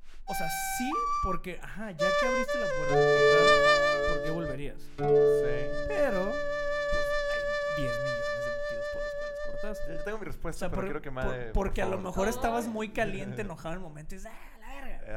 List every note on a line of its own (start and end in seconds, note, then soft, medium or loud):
0.28 0.94 G5 medium
0.92 1.34 D6 medium
1.99 2.25 D5 medium
2.23 2.45 C5 medium
2.47 2.72 D5 medium
2.71 2.96 C5 medium
2.89 4.97 D3 medium
2.94 4.52 D5 loud
3.16 5.02 A3 soft
3.40 5.07 D4 soft
3.65 6.05 F4 soft
3.93 6.36 A4 soft
4.98 11.61 D3 medium
5.03 10.69 A3 medium
5.08 10.03 D4 soft
5.13 10.05 D5 medium